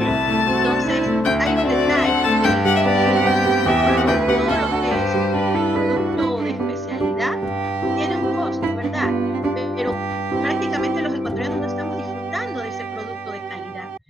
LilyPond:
<<
  \new Staff \with { instrumentName = "Violin" } { \time 3/4 \key g \major \tempo 4 = 145 a''2~ a''8 r8 | g''8 fis''16 e''16 d''8. e''16 fis''8 a''8 | g''8 fis''16 e''16 d''8. fis''16 g''4 | e''8. fis''16 g''8 fis''8 e''8. d''16 |
c''4 b'4 r4 | r2. | r2. | r2. |
r2. | r2. | r2. | }
  \new Staff \with { instrumentName = "Cello" } { \time 3/4 \key g \major e'4 fis'4 e'4 | d'4 fis'4 a'4 | g'2. | g'4 b'4 a'4 |
g'4 g'8 a'8 b'8 fis'8 | e'8 d'16 c'16 b8. c'16 d'8. g'16~ | g'2~ g'8 r8 | e'8 d'16 c'16 b8. c'16 d'8. g'16~ |
g'2~ g'8 r8 | g'2.~ | g'2. | }
  \new Staff \with { instrumentName = "Grand piano" } { \time 3/4 \key g \major c,8 a8 c'8 d'8 c'8 a8 | d,8 a8 c'8 d'8 c'8 a8 | g,8 g8 b8 c'8 b8 g8 | e,8 <c' g'>8 d,8 <b g'>8 d,8 <d' fis'>8 |
g,8 g8 d'8 e'8 d'8 g8 | g,4 <g d' g'>4 <g d' g'>4 | g,4 <c' e' g'>4 <c' e' g'>4 | g,4 <d' f' g'>4 <d' f' g'>4 |
g,4 <c' e' g'>4 <c' e' g'>4 | <g, g b d' g' d''>2.~ | <g, g b d' g' d''>2. | }
>>